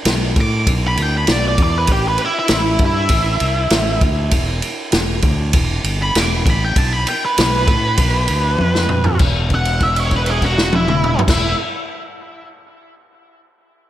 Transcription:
0.05 B1, snare, ride
0.36 A2, kick, ride
0.41 D6
0.67 B1, kick, ride
0.87 B5
0.96 D2, ride
1.02 G5
1.17 B5
1.27 B1, snare, ride
1.32 D5
1.48 D5
1.58 E2, kick, ride
1.63 D5
1.78 B4
1.87 A1, kick, ride
1.92 G4
2.08 B4
2.18 ride
2.25 E4
2.39 E4
2.48 A1, snare, ride
2.53 E4
2.79 G2, kick, ride
2.85 E4
3.09 A1, kick, ride
3.40 C2, ride
3.70 A1, snare, ride
4.01 D2, kick, ride
4.31 E1, kick, ride
4.62 ride
4.92 E1, snare, ride
5.22 D2, kick, ride
5.53 E1, kick, ride
5.84 G1, ride
6.02 B5
6.15 E1, snare, ride
6.20 D6
6.46 A1, kick, ride
6.50 B5
6.64 G5
6.76 B1 A5, kick, ride
6.93 B5
7.07 G5, ride
7.25 B4
7.38 B1 B4, snare, ride
7.67 A2, kick, ride
7.97 B1, kick, ride
8.28 D2, ride
8.58 F2, high tom
8.75 snare
8.89 mid tom
9.04 floor tom
9.19 E1, kick, crash
9.50 kick, crash
9.55 F#5
9.65 crash
9.80 E5, kick, crash
9.96 C#5, crash
10.11 kick, crash
10.16 B4
10.26 crash
10.31 G#4
10.42 F#4, kick, crash
10.58 snare
10.73 E4, high tom
10.88 mid tom
11.04 mid tom
11.19 floor tom
11.28 E1 E4, kick, snare, crash

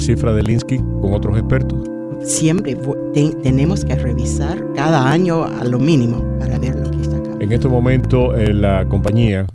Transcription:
Already playing: D2 C3 A#3 D4 E4 C5
0.79 A#1
1.13 C2
2.82 D3
3.35 A3 F4
3.48 D2
3.82 D2
6.18 C2
6.52 D2
7.53 D2
7.87 A1
8.21 C2 C3
8.43 D4
8.62 A#3
9.22 C2

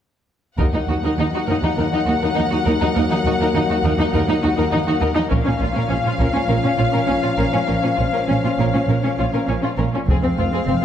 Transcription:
0.58 D#2 F#3 A#3 D#4 A#4 F#5, taiko
0.73 D#2 D#4
0.88 D#2 D#4 F#4
1.03 D#2 D#4 A#4
1.18 D#2 D#4
1.33 D#2 D#4 F#4
1.48 D#2 D#4 A#4
1.63 D#2 D#4
1.77 D#2 D#4 A#4
1.92 D#2 D#4
2.06 D#2 D#4 F#4
2.22 D#2 D#4 A#4
2.35 D#2 D#4
2.50 D#2 D#4 F#4
2.65 D#2 D#4 A#4
2.80 D#2 D#4
2.95 D#2 D#4 A#4
3.11 D#2 D#4
3.25 D#2 D#4 F#4
3.40 D#2 D#4 A#4
3.54 D#2 D#4
3.69 D#2 D#4 F#4
3.84 D#2 D#4 A#4
3.98 D#2 D#4
4.13 D#2 D#4 A#4
4.28 D#2 D#4
4.43 D#2 D#4 F#4
4.57 D#2 D#4 A#4
4.71 D#2 D#4
4.87 D#2 D#4 F#4
5.01 D#2 D#4 A#4
5.15 D#2 D#4
5.29 A#1 F3 C#4 A#4 F5, taiko
5.33 A#2
5.44 A#2 C#4
5.58 A#1 A#2 C#4 F4
5.73 A#2 C#4 A#4
5.89 A#1 A#2 C#4
6.03 A#2 C#4 F4
6.19 A#1 A#2 C#4 A#4, taiko
6.33 A#2 C#4
6.48 A#1 A#2 C#4 A#4
6.63 A#2 C#4
6.77 A#1 A#2 C#4 F4
6.92 A#2 C#4 A#4
7.07 A#1 A#2 C#4
7.23 A#2 C#4 F4
7.37 A#1 A#2 C#4 A#4
7.53 A#2 C#4
7.66 A#1 A#2 C#4 A#4
7.82 A#2 C#4
7.96 A#1 A#2 C#4 F4
8.13 A#2 C#4 A#4
8.28 A#1 A#2 C#4
8.44 A#2 C#4 F4
8.59 A#1 A#2 C#4 A#4
8.74 A#2 C#4
8.88 A#1 A#2 C#4 A#4
9.03 A#2 C#4
9.19 A#1 A#2 C#4 F4
9.33 A#2 C#4 A#4
9.47 A#1 A#2 C#4
9.62 A#2 C#4 F4
9.78 A#1 A#2 C#4 A#4
9.94 A#2 C#4
10.08 F1 F2 G#3 C4 G#4 F5, taiko
10.23 F2 C4
10.38 F1 F2 C4 F4
10.52 F2 C4 G#4
10.67 F1 F2 C4

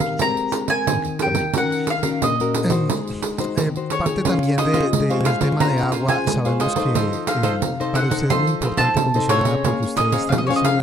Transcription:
Already playing: D#3 C4 G4 A#4 F5
0.00 pandeiro
0.19 G#3 C4 G4 A#4 A#5, pandeiro
0.37 pandeiro
0.52 pandeiro
0.68 C4 A#4 G#5, pandeiro
0.87 D#3, pandeiro
1.05 pandeiro
1.19 C4 G4 A#4 G5, pandeiro
1.35 pandeiro
1.54 D#3 C#4 F#4 A#4, pandeiro
1.58 F#5
1.72 pandeiro
1.87 F5, pandeiro
2.03 C#4 F#4 A#4, pandeiro
2.22 A#2 D#5, pandeiro
2.40 C#4 F#4 A#4, pandeiro
2.54 pandeiro
2.70 D#4 F#4 C5, pandeiro
2.90 G#3, pandeiro
3.08 pandeiro
3.23 pandeiro
3.38 D#4 F#4 C5, pandeiro
3.57 D#3, pandeiro
3.76 D#4 F#4 C5, pandeiro
3.90 C#5, pandeiro
4.06 F4 G#4, pandeiro
4.25 C#4 F4 C#5 F5, pandeiro
4.43 pandeiro
4.58 F4 C5 C#5 D#5 F5, pandeiro
4.73 F4 G#4 C5 C#5 F5, pandeiro
4.93 G#3, pandeiro
5.10 F4 G#4 C5 C#5 F5, pandeiro
5.25 F4 C5 C#5 F5, pandeiro
5.40 F4 G#4 C5 C#5 F5, pandeiro
5.60 C#4 F4 G#4 C5 C#5 F5 A#5, pandeiro
5.78 pandeiro
5.92 F4 C5 C#5 F5, pandeiro
6.08 F4 G#4 C5 C#5 F5 G#5, pandeiro
6.27 G#3, pandeiro
6.45 F4 G#4 C5 C#5 F5, pandeiro
6.60 F4 C5 C#5 D#5 F5, pandeiro
6.76 D#4 A4 C5 C#5 F5, pandeiro
6.95 F3 F4 A4 C5 D#5, pandeiro
7.13 pandeiro
7.27 F4 A4 C5 D#5 F5, pandeiro
7.43 D#4 F4 A4 C5 D#5, pandeiro
7.62 C3, pandeiro
7.80 D#4 A4 C5 D#5, pandeiro
7.94 F4 A4 C5 D#5 F#5, pandeiro
8.10 D#4 A4 C5 D#5, pandeiro
8.29 F3 D#4 F4 A4 C5 D#5 C6, pandeiro
8.47 pandeiro
8.62 F4 A4 C5 D#5, pandeiro
8.77 D#4 F4 A4 C5 D#5 A5, pandeiro
8.97 C3, pandeiro
9.14 D#4 A4 C5 D#5, pandeiro
9.29 F4 A4 C5 C#5 D#5, pandeiro
9.45 C#4 G#4 A4 C5 D#5, pandeiro
9.64 A#3 A#4 C#5 F5 G#5, pandeiro
9.83 pandeiro
9.96 A#4 C#5 D#5 F5 G#5, pandeiro
10.12 C#4 G#4 A#4 C5 C#5 F5 G#5, pandeiro
10.29 F3 F5, pandeiro
10.38 D#5
10.47 C#4 G#4 C5 C#5 F5 G#5, pandeiro
10.56 D#5
10.64 A#4 C#5 F5 G#5, pandeiro

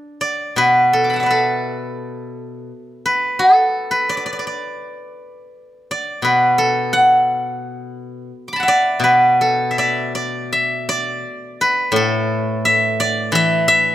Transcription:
Already playing: D4
0.21 D5
0.56 B2 B4
0.93 A4
1.04 D6
1.10 A5 B5
1.16 E5 F#5
1.23 B4 D5
1.30 A4
3.06 B4
3.39 A4
3.91 B4
4.09 D5
4.17 D5
4.26 D5
4.33 D5
4.39 D5
4.47 D5
5.91 D5
6.22 B2 B4
6.58 A4
6.93 F#5
8.48 D6
8.53 A5 B5
8.60 E5 F#5
8.68 D5
9.00 B2
9.04 B4
9.41 A4
9.71 E5
9.78 D5 E5
10.15 D5
10.53 E5
10.89 D5
11.61 B4
11.92 A2
11.96 A4
12.65 E5
13.00 D5
13.32 E3 E5
13.68 E5

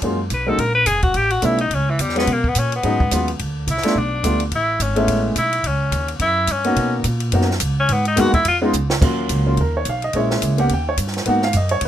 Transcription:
0.02 F#2 F#3 G#3 A#3 C#4 F4, kick, ride
0.30 B1 B4, kick, hi-hat pedal, ride
0.47 F#3 G#3 A#3 C#4 D#4 A4
0.58 A#1 A#4, kick, ride
0.75 B4
0.86 F1 G#4, kick, hi-hat pedal, ride
1.02 F#4, kick, ride
1.14 A1 G4, kick, ride
1.30 F#4, ride
1.42 B1 G3 A3 B3 C#4 E4, kick, hi-hat pedal, ride
1.58 D#4, ride
1.71 C#2 C#4, kick, ride
1.90 E3
1.99 E2 G3, kick, hi-hat pedal, ride
2.09 snare
2.16 F#3 G#3 B3 C#4 F#4, snare, ride
2.27 B2, kick, ride
2.32 A#3
2.44 kick
2.48 B3
2.55 A#2, kick, hi-hat pedal, ride
2.59 C#4
2.72 B3, ride
2.83 G#2 F#3 G#3 B3 C#4 D#4, kick, ride
3.00 kick
3.11 D#2 F#3 G#3 B3 C#4 F4, kick, hi-hat pedal, ride
3.28 ride
3.39 D2, kick, ride
3.67 C2 E4, kick, hi-hat pedal, ride
3.77 snare
3.83 G3 A3 B3 D4 F4, muted upright bass stroke, snare, ride
3.95 B1 D4, kick
4.24 D2 G3 A3 B3 D4 F4, kick, hi-hat pedal, ride
4.40 ride
4.52 A1, kick, ride
4.56 E4
4.80 G#1 C#4, kick, hi-hat pedal, ride
4.96 G#3 A3 B3 C#4 E4, ride
5.08 A1, kick, ride
5.36 B1 E4, kick, hi-hat pedal, ride
5.53 ride
5.64 C#2 C#4, kick, ride
5.92 D#2, kick, hi-hat pedal, ride
6.08 ride
6.19 F#2 E4, kick, ride
6.47 G2, kick, hi-hat pedal, ride
6.52 C#4
6.64 A#3 B3 C#4 D#4 F#4, ride
6.76 B2, kick, ride
7.04 A#2, kick, hi-hat pedal, ride
7.20 ride
7.32 F#2 A#3 B3 C#4 D#4 F#4, kick, ride
7.41 snare
7.51 snare
7.60 C#2, kick, hi-hat pedal, ride
7.80 C#4
7.89 G#2, kick, ride
7.93 B3
8.05 D#4, ride
8.16 F#2 G#3 A#3 B3 D#4 F#4, kick, hi-hat pedal, ride
8.33 E4, muted upright bass stroke, kick, ride
8.45 F2 F4, kick, ride
8.61 G#3 B3 C#4 D#4 F4
8.73 C#2, hi-hat pedal
8.90 snare
9.01 D#2 F#3 A#3 C#4 F4, kick, crash
9.29 C#2, kick, hi-hat pedal, ride
9.46 F#3 A#3 C#4 F4
9.57 D#2 A#4, kick, ride
9.77 C#5
9.85 B1, kick, hi-hat pedal, ride
9.89 F5
10.02 D#5, ride
10.13 A#1 G#3 A#3 C#4 E4 C#5, kick, ride
10.31 snare
10.42 C#2, kick, hi-hat pedal, ride
10.58 A#3 B3 C#4 G4 F#5, ride
10.69 D#2, kick, ride
10.73 G5
10.89 C#5
10.97 G2, kick, hi-hat pedal, ride
11.07 snare
11.14 snare, ride
11.26 G#2 A#3 B3 D#4 F#4 F#5, kick, ride
11.42 F5, snare
11.53 F#2 D#5, kick, hi-hat pedal, ride
11.69 C#5, ride
11.81 D#2, kick, ride

